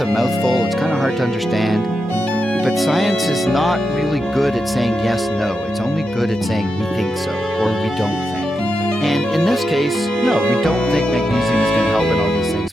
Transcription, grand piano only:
0.06 2.07 G#2 medium
0.28 0.65 F3 soft
0.51 0.88 G#3 soft
0.75 1.11 B3 soft
0.97 1.34 F4 medium
1.19 1.56 G#3 soft
1.43 1.79 F3 soft
1.66 2.02 G#3 soft
1.89 2.11 F3 soft
2.11 3.43 A2 medium
2.33 2.69 A3 soft
2.55 2.91 F#3 soft
2.78 3.14 C#4 soft
2.99 3.37 A4 soft
3.22 3.47 F#3 soft
3.47 4.18 B1 medium
3.70 4.10 G#3 soft
3.94 4.17 D4 soft
3.94 4.17 G#4 soft
4.20 6.39 C#2 medium
4.44 4.85 G#2 soft
4.68 5.09 G#3 soft
4.92 5.33 F4 soft
5.18 5.58 G#4 soft
5.43 5.83 G#3 soft
5.67 6.08 G#2 soft
5.91 6.32 G#3 soft
6.17 6.43 G#2 soft
6.41 8.55 F#2 medium
6.67 7.07 C#3 soft
6.91 7.31 F#3 soft
7.16 7.56 F#4 soft
7.41 7.80 A4 soft
7.65 8.04 F#3 soft
7.90 8.28 C#3 soft
8.12 8.50 F#3 soft
8.35 8.59 C#3 soft
8.58 10.59 G#2 medium
8.81 9.17 G#3 soft
9.04 9.40 B3 medium
9.26 9.63 F4 medium
9.50 9.87 G#4 medium
9.73 10.10 B3 medium
9.95 10.32 G#3 medium
10.18 10.55 B3 medium
10.41 10.64 G#3 medium
10.64 11.29 B1 medium
10.86 11.22 D4 medium
11.08 11.28 E4 soft
11.08 11.29 G#4 medium
11.29 11.98 A1 medium
11.53 11.90 C#4 medium
11.76 11.98 E4 soft
11.76 11.98 A4 medium
11.99 12.68 E2 medium
12.24 12.63 G#3 soft
12.49 12.68 E4 soft
12.49 12.68 B4 soft

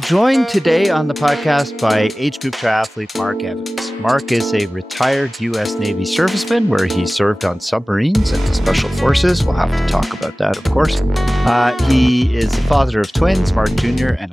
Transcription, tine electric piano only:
0.65 1.87 A#3 medium
0.65 1.87 C#4 medium
0.65 1.87 E4 medium
0.65 1.87 A4 medium
1.90 2.06 A#3 medium
1.90 2.06 C#4 medium
1.90 2.06 E4 medium
1.90 2.06 A4 medium
3.15 4.37 A#3 medium
3.15 4.37 C#4 medium
3.15 4.37 E4 medium
3.15 4.37 A4 medium
4.40 4.56 A#3 medium
4.40 4.56 C#4 medium
4.40 4.56 E4 medium
4.40 4.56 A4 medium
5.65 6.87 A#3 medium
5.65 6.87 C#4 medium
5.65 6.87 E4 medium
5.65 6.87 A4 medium
6.90 7.06 A#3 medium
6.90 7.06 C#4 medium
6.90 7.06 E4 medium
6.90 7.06 A4 medium
8.15 9.37 A#3 medium
8.15 9.37 C#4 medium
8.15 9.37 E4 medium
8.15 9.37 A4 medium
9.40 9.56 A#3 medium
9.40 9.56 C#4 medium
9.40 9.56 E4 medium
9.40 9.56 A4 medium
10.65 11.87 A#3 medium
10.65 11.87 C#4 medium
10.65 11.87 E4 medium
10.65 11.87 A4 medium
11.90 12.06 A#3 medium
11.90 12.06 C#4 medium
11.90 12.06 E4 medium
11.90 12.06 A4 medium
13.15 14.17 A#3 medium
13.15 14.17 C#4 medium
13.15 14.17 E4 medium
13.15 14.17 A4 medium

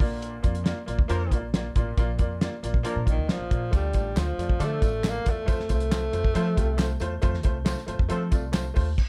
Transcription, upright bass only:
0.00 0.37 A#1 medium
0.44 0.72 F2 medium
0.88 0.97 A#1 medium
0.99 1.08 D2 medium
1.10 1.28 F2 medium
1.31 1.69 A#1 medium
1.76 1.94 A1 loud
1.97 2.16 A#1 medium
2.19 2.47 F2 medium
2.63 2.73 A#1 medium
2.74 2.83 A#2 medium
2.96 3.05 A#2 medium
3.07 3.16 A#1 medium
3.17 3.27 D2 medium
3.29 muted upright bass stroke soft
3.39 3.49 A#1 medium
3.51 3.69 A#2 medium
3.73 3.91 D2 loud
3.94 4.13 A1 medium
4.16 4.35 D2 medium
4.38 4.57 F2 medium
4.60 4.79 D3 loud
4.82 5.19 A1 medium
5.26 5.45 E2 medium
5.48 5.66 F2 loud
5.69 6.07 C2 medium
6.13 6.32 F2 medium
6.35 6.54 F3 loud
6.57 6.94 C2 medium
7.00 7.19 E2 medium
7.23 7.45 F2 loud
7.45 7.72 C2 medium
7.88 7.97 F2 medium
7.99 8.08 F2 medium
8.09 8.28 F3 loud
8.32 8.69 C2 medium
8.77 8.95 D#2 medium

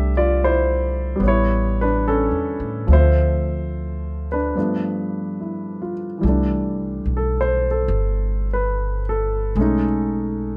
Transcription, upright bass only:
0.00 1.17 C2 medium
1.20 2.28 A1 medium
2.31 2.57 E2 soft
2.60 2.86 A2 medium
2.88 4.51 D2 medium
6.23 7.03 C2 medium
7.06 7.86 B1 medium
7.88 9.52 G1 medium
9.56 10.57 B1 medium

